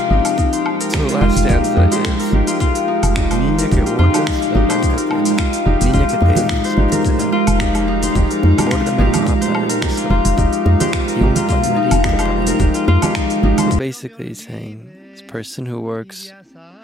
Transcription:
Already playing: felt piano F3 G#3 D#4 G4, ambient pad G#3 D#4 F5 G5, harp F4 A#4 C5
0.08 fm bass G#1, felt piano F3 G#3 D#4, harp D#4
0.12 felt piano G4
0.25 open hi-hat, low woodblock, shaker
0.38 harp D#4, kick, shaker
0.53 harp C5, open hi-hat, shaker
0.66 low woodblock
0.81 harp A#4, open hi-hat, shaker
0.92 felt piano F3 G#3 D#4 G4, finger snap, kick, shaker
1.08 harp F4, open hi-hat, shaker
1.21 fm bass F1, harp F4
1.36 fm bass F1, open hi-hat, shaker
1.48 fm bass F1, felt piano F3 G#3 D#4 G4, harp D#4, kick, shaker
1.64 open hi-hat, shaker
1.77 fm bass F2, harp D#4
1.91 felt piano F3 G#3 D#4 G4, harp C5, open hi-hat, shaker
2.05 finger snap, kick, shaker
2.20 harp A#4, open hi-hat, shaker
2.30 fm bass G#1, felt piano F3 G#3 D#4 G4
2.47 harp F4, open hi-hat, shaker
2.60 harp F4, kick, shaker
2.75 open hi-hat, shaker
2.88 harp D#4
3.03 fm bass F1, open hi-hat, low woodblock, shaker
3.15 felt piano F3 G#3 D#4 G4, harp D#4, finger snap, kick, shaker
3.31 harp C5, open hi-hat, low woodblock, shaker
3.58 harp A#4, open hi-hat, shaker
3.71 fm bass F1, felt piano F3 G#3 D#4 G4, kick, shaker
3.86 harp F4, open hi-hat, shaker
3.99 fm bass F2, harp F4
4.13 felt piano F3 G#3 D#4 G4, open hi-hat, low woodblock, shaker
4.27 harp D#4, finger snap, kick, shaker
4.42 open hi-hat, shaker
4.53 fm bass G#1, felt piano F3 G#3 D#4 G4, harp D#4
4.69 harp C5, open hi-hat, low woodblock, shaker
4.83 kick, shaker
4.97 harp A#4, open hi-hat, shaker
5.11 low woodblock
5.25 harp F4, open hi-hat, shaker
5.38 harp F4, finger snap, kick, shaker
5.53 open hi-hat, shaker
5.65 fm bass F1, felt piano F3 G#3 D#4 G4, harp D#4
5.81 fm bass F1, open hi-hat, shaker
5.93 fm bass F1, felt piano F3 G#3 D#4 G4, harp F4, ambient pad A#5, kick, shaker
6.09 open hi-hat, shaker
6.21 fm bass F2, harp D#4, muted conga
6.35 felt piano F3 G#3 D#4 G4, open hi-hat, low conga, shaker
6.49 harp D#4, finger snap, kick, shaker
6.64 harp C5, open hi-hat, shaker
6.75 fm bass G#1, felt piano F3 G#3 D#4, high conga
6.79 felt piano G4
6.92 harp A#4, open hi-hat, low conga, shaker
7.04 kick, shaker
7.19 harp F4, open hi-hat, high conga, shaker
7.32 harp F4
7.47 fm bass F1, open hi-hat, low woodblock, shaker
7.59 felt piano F3 G#3 D#4 G4, harp D#4, finger snap, kick, shaker
7.75 open hi-hat, high conga, low woodblock, shaker
7.88 harp D#4
8.03 harp C5, open hi-hat, high conga, shaker
8.14 fm bass F1, felt piano F3 G#3 D#4 G4, kick, shaker
8.30 harp A#4, open hi-hat, shaker
8.43 fm bass F2, muted conga
8.57 felt piano F3 G#3 D#4 G4, harp F4, open hi-hat, low conga, low woodblock, shaker
8.71 harp F4, finger snap, kick, shaker
8.86 open hi-hat, shaker
8.97 fm bass G#1, felt piano F3 G#3 D#4 G4, harp D#4, high conga
9.14 open hi-hat, low conga, low woodblock, shaker
9.26 harp D#4, kick, shaker
9.41 harp C5, open hi-hat, high conga, shaker
9.55 low woodblock
9.69 harp A#4, open hi-hat, shaker
9.81 felt piano F3 G#3 D#4 G4, finger snap, kick, shaker
9.97 harp F4, open hi-hat, shaker
10.10 fm bass F1, harp F4
10.25 fm bass F1, open hi-hat, shaker
10.36 fm bass F1, felt piano F3 G#3 D#4 G4, harp D#4, kick, shaker
10.53 open hi-hat, shaker
10.65 fm bass F2, harp D#4, muted conga
10.79 felt piano F3 G#3 D#4 G4, harp C5, open hi-hat, low conga, shaker
10.93 finger snap, kick, shaker
11.08 harp A#4, open hi-hat, shaker
11.19 fm bass G#1, felt piano F3 G#3 D#4 G4, high conga
11.35 harp F4, open hi-hat, low conga, shaker
11.49 harp F4, kick, shaker
11.64 open hi-hat, high conga, shaker
11.76 harp D#4
11.91 fm bass F1, open hi-hat, low woodblock, shaker
12.02 felt piano F3 G#3 D#4 G4, harp D#4, finger snap, kick, shaker
12.19 harp C5, open hi-hat, high conga, low woodblock, shaker
12.47 harp A#4, open hi-hat, high conga, shaker
12.58 fm bass F1, felt piano F3 G#3 D#4 G4, kick, shaker
12.74 harp F4, open hi-hat, shaker
12.88 fm bass F2, harp F4, muted conga
13.01 felt piano F3 G#3 D#4 G4, open hi-hat, low conga, low woodblock, shaker
13.15 harp D#4, finger snap, kick, shaker
13.30 open hi-hat, shaker
13.41 fm bass G#1, felt piano F3 G#3 D#4, harp D#4, high conga
13.45 felt piano G4
13.58 harp C5, open hi-hat, low conga, low woodblock, shaker
13.71 kick, shaker

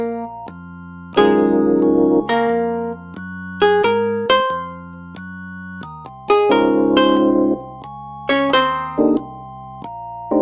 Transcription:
Already playing: tonewheel organ A#1, hollow-body jazz guitar A#3 A#4
0.48 tonewheel organ F2
1.15 tonewheel organ D#2 F#3 C#4 D#4 F4 A#4, hollow-body jazz guitar G#3 G#4
1.82 tonewheel organ C#2
2.29 hollow-body jazz guitar A#3 A#4
2.49 tonewheel organ F2
3.17 tonewheel organ F#2
3.62 hollow-body jazz guitar G#4
3.84 tonewheel organ G#2, hollow-body jazz guitar A#4
4.29 tonewheel organ G#2, hollow-body jazz guitar C5
4.50 tonewheel organ F2
5.16 tonewheel organ F#2
5.83 tonewheel organ D#2
6.06 tonewheel organ C2
6.29 tonewheel organ G#1, hollow-body jazz guitar G#4
6.49 tonewheel organ C#2 G#3 C#4 D#4 F4 C5, hollow-body jazz guitar A#4
6.97 hollow-body jazz guitar C5
7.17 tonewheel organ C2
7.84 tonewheel organ C#2
8.29 hollow-body jazz guitar C#4 C#5
8.50 tonewheel organ D#2, hollow-body jazz guitar C5
8.54 hollow-body jazz guitar C4
8.98 tonewheel organ A#3 D4 D#4 G4 A4
9.17 tonewheel organ C2
9.84 tonewheel organ A#1
10.31 tonewheel organ A3 D4 D#4 G4 C5

